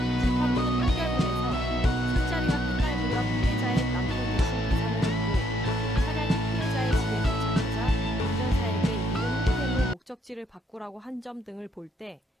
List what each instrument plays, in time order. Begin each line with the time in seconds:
Already playing: picked electric bass B1, distorted electric guitar B2 D#3 F#3 B3 F#4, overdriven electric guitar D#4, steel-string acoustic guitar D#4, lead electric guitar B4
0.23 picked electric bass B1, distorted electric guitar B2 D#3 F#3 B3 F#4, overdriven electric guitar D#4, kick, open hi-hat
0.55 picked electric bass B1, distorted electric guitar B2 D#3 F#3 B3 F#4, overdriven electric guitar D#4, lead electric guitar D#5, open hi-hat, cowbell
0.72 steel-string acoustic guitar B3 D#4 F#4
0.83 lead electric guitar C#5
0.87 picked electric bass B1, distorted electric guitar B2 D#3 F#3 B3 F#4, overdriven electric guitar D#4, steel-string acoustic guitar D#4, lead electric guitar D#5, kick, open hi-hat
1.19 picked electric bass B1, distorted electric guitar B2 D#3 F#3, overdriven electric guitar D#4, steel-string acoustic guitar D#4, snare, open hi-hat, cowbell
1.24 distorted electric guitar B3 F#4
1.51 picked electric bass B1, steel-string acoustic guitar F#3 D#4, overdriven electric guitar D#4, lead electric guitar E5, open hi-hat
1.55 distorted electric guitar B2 D#3 F#3 B3 F#4
1.68 steel-string acoustic guitar B3 D#4 F#4
1.84 picked electric bass B1, distorted electric guitar B2 D#3 F#3 B3 F#4, overdriven electric guitar D#4, steel-string acoustic guitar D#4, lead electric guitar F#5, kick, open hi-hat, cowbell
2.15 picked electric bass B1, distorted electric guitar B2 D#3 F#3 B3 F#4, overdriven electric guitar D#4, kick, open hi-hat
2.20 steel-string acoustic guitar D#4
2.33 steel-string acoustic guitar B3 D#4 F#4
2.47 picked electric bass B1, distorted electric guitar B2 D#3 F#3 B3 F#4, overdriven electric guitar D#4, steel-string acoustic guitar D#4, snare, open hi-hat, cowbell
2.79 picked electric bass B1, distorted electric guitar B2 D#3 F#3 B3 F#4, overdriven electric guitar D#4, lead electric guitar B5, kick, open hi-hat
2.96 steel-string acoustic guitar B3 D#4 F#4, snare
3.11 picked electric bass A1, distorted electric guitar B2 D#3 F#3 B3 F#4, overdriven electric guitar D#4, open hi-hat, cowbell
3.29 steel-string acoustic guitar B3 D#4 F#4
3.43 picked electric bass A2, distorted electric guitar B2 D#3 F#3 B3 F#4, overdriven electric guitar D#4, steel-string acoustic guitar D#4, lead electric guitar B5, kick, open hi-hat
3.61 steel-string acoustic guitar B3 D#4 F#4
3.75 picked electric bass B1, distorted electric guitar B2 D#3 F#3 B3 F#4, overdriven electric guitar D#4, steel-string acoustic guitar D#4, snare, open hi-hat, cowbell
4.07 picked electric bass G#1, distorted electric guitar B2 D#3 F#3 B3 F#4, overdriven electric guitar D#4, steel-string acoustic guitar D#4, lead electric guitar A5, open hi-hat
4.24 steel-string acoustic guitar B3 D#4 F#4
4.39 picked electric bass A1, distorted electric guitar A2 E3 A3 C#4 E4, overdriven electric guitar A4, steel-string acoustic guitar A4, kick, crash, cowbell
4.68 picked electric bass A1, overdriven electric guitar A2 A4, kick, open hi-hat
4.72 distorted electric guitar A2 E3 A3 C#4 E4, steel-string acoustic guitar A4
4.87 steel-string acoustic guitar A3 C#4 A4
5.02 picked electric bass A1, distorted electric guitar A2 E3 A3 C#4 E4, overdriven electric guitar A4, steel-string acoustic guitar A4, lead electric guitar B5, snare, open hi-hat, cowbell
5.34 picked electric bass A1, distorted electric guitar A2 E3 A3 C#4 E4, overdriven electric guitar A4, kick, open hi-hat
5.51 steel-string acoustic guitar A3 C#4 A4
5.64 picked electric bass A1, distorted electric guitar A2 E3, overdriven electric guitar A4, lead electric guitar A5, open hi-hat, cowbell
5.68 distorted electric guitar A3 C#4 E4
5.83 steel-string acoustic guitar A3 C#4 A4
5.97 picked electric bass A1, distorted electric guitar A2 E3, overdriven electric guitar A4, lead electric guitar A5, kick, open hi-hat
6.02 distorted electric guitar A3 C#4 E4, steel-string acoustic guitar A4
6.15 steel-string acoustic guitar A3 C#4 A4
6.30 picked electric bass A1, distorted electric guitar A2 E3 A3 C#4 E4, overdriven electric guitar A4, steel-string acoustic guitar A4, snare, open hi-hat, cowbell
6.61 picked electric bass A1, distorted electric guitar A2 E3 A3 C#4 E4, overdriven electric guitar A4, steel-string acoustic guitar A4, lead electric guitar G#5, open hi-hat
6.78 steel-string acoustic guitar A3 C#4 A4
6.91 picked electric bass A1, distorted electric guitar A2 E3 A3 C#4 E4, steel-string acoustic guitar A4, lead electric guitar F#5, kick, open hi-hat, cowbell
6.96 overdriven electric guitar A4
7.24 picked electric bass A1, distorted electric guitar A2 E3 A3 C#4 E4, overdriven electric guitar A4, steel-string acoustic guitar A4, lead electric guitar E5, kick, open hi-hat
7.41 steel-string acoustic guitar A3 C#4 A4
7.56 picked electric bass A1, distorted electric guitar A2 E3 A3 C#4 E4, overdriven electric guitar A4, steel-string acoustic guitar A4, lead electric guitar A5, snare, open hi-hat, cowbell
7.88 picked electric bass A1, distorted electric guitar A2 E3 A3 C#4 E4, overdriven electric guitar A4, kick, open hi-hat
8.04 steel-string acoustic guitar A3 C#4 A4, snare
8.19 picked electric bass F#1, distorted electric guitar A2 E3 A3 C#4 E4, overdriven electric guitar A4, open hi-hat, cowbell
8.36 steel-string acoustic guitar A3 C#4 A4
8.51 picked electric bass F#2, distorted electric guitar A2 E3 A3 C#4 E4, overdriven electric guitar A4, steel-string acoustic guitar A4, kick, open hi-hat
8.68 steel-string acoustic guitar A3 C#4 A4
8.83 picked electric bass A1, distorted electric guitar A2 E3 A3 C#4 E4, steel-string acoustic guitar A4, overdriven electric guitar A4, snare, open hi-hat, cowbell
9.15 picked electric bass A1, distorted electric guitar A2 E3 A3 C#4 E4, steel-string acoustic guitar A4, overdriven electric guitar A4, lead electric guitar F#5, open hi-hat
9.30 steel-string acoustic guitar A3 C#4 A4
9.46 picked electric bass B1, distorted electric guitar B2 D#3 F#3 B3 D#4, steel-string acoustic guitar F#4, overdriven electric guitar F#4, kick, open hi-hat, cowbell
9.78 picked electric bass B1, distorted electric guitar B2 D#3 F#3 B3 D#4, overdriven electric guitar F#4, steel-string acoustic guitar F#4, kick, open hi-hat